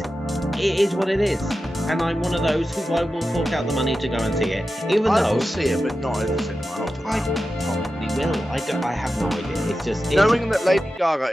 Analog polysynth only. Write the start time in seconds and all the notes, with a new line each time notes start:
0.04 F3 C4 D4 A4
0.42 F3 C4 D4 A4
0.90 F3 C4 D4 A4
1.39 F3 C4 D4 A4
1.99 E3 C4 D4 A4
2.37 E3 C4 D4 A4
2.85 E3 C4 D4 A4
3.34 E3 C4 D4 A4
3.94 E3 C4 D4 A4
4.32 E3 C4 D4 A4
4.81 E3 C4 D4 A4
5.29 E3 C4 D4 A4
5.89 F3 C4 D4 A4
6.27 F3 C4 D4 A4
6.76 F3 C4 D4 A4
7.24 F3 C4 D4 A4
7.84 F3 C4 D4 A4
8.22 F3 C4 D4 A4
8.71 F3 C4 D4 A4
9.19 F3 C4 D4 A4
9.79 E3 C4 D4 A4
10.17 E3 C4 D4 A4
10.66 E3 C4 D4 A4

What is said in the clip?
it is what it is. And I'm one of those who I will fork out the money to go and see it. Even I though I will see it, but not in the cinema. Not for that. I probably will. I don't I have no idea. It's just it's Knowing that Lady Gaga